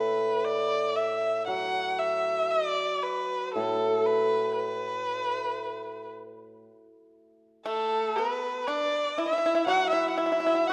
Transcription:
0.00 2.53 A2 soft
0.00 0.47 B4 medium
0.45 0.97 D5 medium
0.96 1.47 E5 medium
1.48 4.59 F#3 soft
1.48 2.00 F#5 medium
1.99 2.53 E5 medium
2.51 3.05 D5 medium
3.03 3.54 B4 medium
3.54 6.63 A2 medium
3.54 4.08 A4 medium
4.06 4.56 B4 medium
4.57 6.08 B4 medium
7.66 8.13 A3 medium
7.66 8.17 A4 medium
8.16 8.64 B3 medium
8.16 8.69 B4 medium
8.67 9.14 D4 medium
8.67 9.20 D5 medium
9.18 9.24 E4 medium
9.18 9.67 E5 medium
9.26 9.32 E4 medium
9.33 9.37 E4 medium
9.38 9.45 E4 medium
9.46 9.53 E4 medium
9.55 9.61 E4 medium
9.66 10.73 F#3 medium
9.66 9.92 F#4 medium
9.66 9.90 F#5 medium
9.90 10.16 E4 medium
9.90 10.09 E5 medium
10.10 10.19 F#5 medium
10.17 10.25 E4 medium
10.17 10.69 E5 medium
10.26 10.31 E4 soft
10.32 10.39 E4 medium
10.40 10.45 E4 medium
10.46 10.54 E4 medium
10.55 10.62 E4 soft
10.68 10.73 F#5 medium

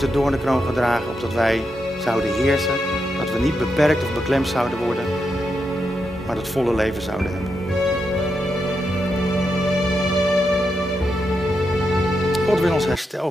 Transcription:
0.00 3.36 F#1 medium
0.00 0.98 F#2 loud
0.00 3.36 F#2 medium
0.00 3.36 C#4 medium
0.00 3.35 F#4 medium
0.00 3.35 A4 medium
0.00 3.36 A4 medium
0.00 1.45 B4 medium
0.00 1.46 B4 medium
0.00 1.51 B4 medium
0.00 3.35 C#5 medium
0.00 6.69 C#6 medium
0.00 3.48 E6 medium
0.00 impact medium
0.06 taiko low medium
0.30 taiko medium
0.53 3.35 C#6 soft
0.53 3.48 D#6 medium
0.53 taiko low medium
1.25 taiko low medium
1.48 3.39 C#5 medium
1.48 3.40 C#5 loud
1.48 taiko medium
2.20 taiko medium
2.44 taiko low medium
2.92 taiko medium
3.39 7.17 F#1 medium
3.39 7.17 F#2 medium
3.39 7.17 C#4 medium
3.39 7.17 F#4 medium
3.39 7.17 A4 medium
3.39 4.33 B4 medium
3.39 4.38 B4 loud
3.39 4.35 B4 loud
3.39 7.17 C#5 medium
3.39 taiko medium
3.48 4.78 D#6 medium
3.87 taiko low medium
4.11 taiko medium
4.34 6.25 A4 medium
4.34 6.26 A4 medium
4.34 6.23 A4 medium
4.34 taiko low medium
5.07 taiko low medium
5.30 taiko medium
6.02 taiko medium
6.25 taiko low medium
6.73 taiko medium
7.19 10.98 F#1 medium
7.19 8.60 F#2 loud
7.19 10.98 F#2 medium
7.19 10.98 B3 medium
7.19 10.98 F#4 medium
7.19 10.98 A4 medium
7.19 11.01 B4 medium
7.19 10.02 D7 medium
7.19 taiko loud
7.68 8.13 C#5 loud
7.68 8.19 C#5 loud
7.68 8.14 C#5 loud
7.68 taiko low medium
7.92 taiko medium
8.16 9.09 D5 medium
8.16 9.11 D5 loud
8.16 9.10 D5 medium
8.16 taiko low medium
8.88 taiko low medium
9.11 10.98 D5 loud
9.11 11.03 D5 loud
9.11 taiko medium
9.83 taiko medium
10.06 taiko low medium
10.53 taiko medium
11.01 12.95 F#1 loud
11.01 12.95 F#2 medium
11.01 12.95 B3 medium
11.01 12.95 F#4 medium
11.01 12.92 A4 loud
11.01 12.89 A4 loud
11.01 12.95 A4 medium
11.01 12.89 A4 loud
11.01 12.95 A4 medium
11.01 12.95 B4 medium
11.01 taiko loud
11.48 taiko low medium
11.72 taiko medium
11.97 taiko low medium
12.68 taiko low medium
12.91 12.95 B4 loud
12.91 taiko medium

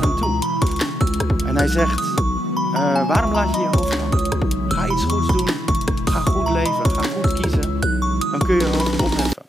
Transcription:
0.00 0.41 C#2 loud
0.00 1.58 C#3 medium
0.00 1.56 E3 medium
0.00 1.55 G#3 medium
0.00 1.55 E4 medium
0.00 0.20 C#6 medium
0.00 kick loud
0.00 closed hi-hat medium
0.23 0.39 A#5 medium
0.42 0.59 B5 medium
0.42 closed hi-hat medium
0.62 0.80 C#2 loud
0.62 0.98 C#6 medium
0.62 kick medium
0.62 closed hi-hat medium
0.67 closed hi-hat medium
0.71 closed hi-hat medium
0.76 closed hi-hat soft
0.80 snare loud
0.80 clap loud
0.80 closed hi-hat medium
1.01 1.19 C#2 loud
1.01 1.56 E6 medium
1.01 kick loud
1.01 closed hi-hat soft
1.07 closed hi-hat medium
1.14 closed hi-hat medium
1.20 1.29 C#2 loud
1.20 cross-stick medium
1.20 closed hi-hat medium
1.30 1.58 C#2 loud
1.30 kick medium
1.40 closed hi-hat medium
1.59 1.97 B1 loud
1.59 3.13 D#3 medium
1.59 3.13 F#3 medium
1.59 3.13 B3 medium
1.59 3.13 F#4 medium
1.59 1.76 F#6 loud
1.59 closed hi-hat medium
1.79 1.95 C#6 medium
1.98 2.15 D#6 medium
1.98 closed hi-hat medium
2.18 2.36 B1 loud
2.18 2.54 C#6 medium
2.18 kick medium
2.18 closed hi-hat medium
2.57 2.73 B5 medium
2.76 2.93 A#5 medium
2.96 3.12 G#5 medium
3.15 3.52 C#2 loud
3.15 4.69 C#3 medium
3.15 7.79 E3 medium
3.15 4.69 G#3 medium
3.15 6.24 E4 medium
3.15 3.52 E5 medium
3.15 3.32 C#6 medium
3.15 kick loud
3.15 closed hi-hat medium
3.34 3.51 A#5 medium
3.54 3.72 D#5 medium
3.54 3.71 B5 medium
3.54 closed hi-hat medium
3.73 4.11 C#2 loud
3.73 4.28 C#5 medium
3.73 4.10 C#6 medium
3.73 kick medium
3.73 closed hi-hat medium
3.78 closed hi-hat medium
3.83 closed hi-hat medium
3.88 closed hi-hat soft
3.92 snare loud
3.92 clap loud
3.92 closed hi-hat medium
4.12 4.31 C#2 loud
4.12 4.67 D#6 medium
4.12 kick loud
4.12 closed hi-hat medium
4.19 closed hi-hat medium
4.25 closed hi-hat medium
4.32 4.41 C#2 loud
4.32 cross-stick medium
4.32 closed hi-hat medium
4.42 4.70 B1 loud
4.42 kick medium
4.51 closed hi-hat medium
4.71 5.02 E1 loud
4.71 6.25 B2 medium
4.71 7.79 G#3 medium
4.71 4.88 E6 medium
4.71 closed hi-hat medium
4.90 5.07 B5 medium
5.00 5.28 E2 loud
5.10 5.26 C#6 medium
5.10 closed hi-hat medium
5.29 5.48 E1 loud
5.29 5.66 B5 medium
5.29 kick medium
5.29 closed hi-hat medium
5.39 closed hi-hat medium
5.48 snare loud
5.48 clap loud
5.48 closed hi-hat medium
5.68 5.87 E1 loud
5.68 6.05 C#6 medium
5.68 kick loud
5.68 closed hi-hat medium
5.75 closed hi-hat medium
5.81 closed hi-hat soft
5.88 6.06 E1 loud
5.88 kick loud
5.88 cross-stick medium
5.88 closed hi-hat medium
5.97 closed hi-hat soft
6.07 6.26 E1 loud
6.07 6.24 D#6 medium
6.07 kick loud
6.07 open hi-hat medium
6.27 6.64 C#2 loud
6.27 7.81 C#3 medium
6.27 7.81 E4 medium
6.27 6.63 E5 medium
6.27 6.43 C#6 medium
6.27 kick loud
6.27 closed hi-hat medium
6.46 6.63 A#5 medium
6.65 6.84 D#5 medium
6.65 6.82 B5 medium
6.65 closed hi-hat medium
6.85 7.04 C#2 loud
6.85 7.40 C#5 medium
6.85 7.22 C#6 medium
6.85 kick loud
6.85 closed hi-hat medium
6.90 closed hi-hat medium
6.95 closed hi-hat medium
7.00 closed hi-hat soft
7.04 snare loud
7.04 clap loud
7.04 closed hi-hat medium
7.24 7.43 C#2 loud
7.24 7.79 E6 medium
7.24 kick loud
7.24 closed hi-hat soft
7.31 closed hi-hat medium
7.37 closed hi-hat medium
7.44 7.53 C#2 loud
7.44 cross-stick medium
7.44 closed hi-hat medium
7.53 7.81 C#2 loud
7.53 kick medium
7.63 closed hi-hat medium
7.82 8.20 B1 loud
7.82 9.33 D#3 medium
7.82 9.33 F#3 medium
7.82 9.33 B3 medium
7.82 9.33 F#4 medium
7.82 7.99 F#6 loud
7.82 closed hi-hat medium
8.02 8.19 C#6 medium
8.21 8.38 D#6 medium
8.21 closed hi-hat medium
8.41 8.97 B1 loud
8.41 8.78 C#6 medium
8.41 kick loud
8.41 closed hi-hat medium
8.60 8.97 B4 medium
8.60 snare medium
8.60 closed hi-hat medium
8.67 snare medium
8.73 snare medium
8.80 8.97 B5 medium
8.80 snare medium
8.80 closed hi-hat medium
8.86 snare medium
8.93 snare medium
8.99 9.33 B1 loud
8.99 9.16 A#5 medium
8.99 kick medium
8.99 snare medium
8.99 closed hi-hat medium
9.06 snare medium
9.06 closed hi-hat soft
9.12 snare loud
9.19 9.33 G#5 medium
9.19 snare loud
9.19 open hi-hat medium
9.25 snare loud

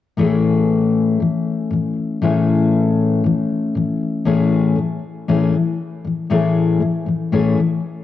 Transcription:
0.17 1.19 A2 medium
0.17 1.22 E3 medium
0.17 2.23 A3 medium
0.17 2.24 C#4 medium
0.17 1.23 G#4 medium
1.20 1.41 A2 soft
1.20 1.42 E3 soft
1.71 1.91 A2 medium
1.71 1.93 E3 medium
2.22 3.23 A2 medium
2.22 3.26 E3 medium
2.22 4.26 A3 medium
2.22 4.26 C#4 medium
2.22 3.27 G#4 medium
3.24 3.45 A2 medium
3.24 3.46 E3 medium
3.75 3.96 A2 soft
3.75 3.96 E3 medium
4.25 4.75 A2 medium
4.25 4.78 E3 medium
4.25 4.77 A3 medium
4.25 4.77 C#4 medium
4.25 4.79 G#4 medium
4.76 4.97 A2 medium
4.76 4.98 E3 medium
5.28 5.53 A2 medium
5.28 5.54 E3 medium
5.28 5.54 A3 medium
5.28 5.54 C#4 medium
5.28 5.54 G#4 medium
5.54 5.74 A2 soft
5.54 5.75 E3 medium
6.05 6.25 A2 soft
6.05 6.26 E3 soft
6.30 6.79 A2 medium
6.30 6.82 E3 medium
6.30 6.81 A3 medium
6.30 6.82 C#4 medium
6.30 6.83 G#4 medium
6.80 7.01 A2 soft
6.80 7.02 E3 medium
7.06 7.27 A2 soft
7.06 7.28 E3 soft
7.32 7.56 A2 medium
7.32 7.58 E3 medium
7.32 7.58 A3 medium
7.32 7.58 C#4 medium
7.32 7.58 G#4 medium
7.57 7.78 A2 soft
7.57 7.79 E3 medium

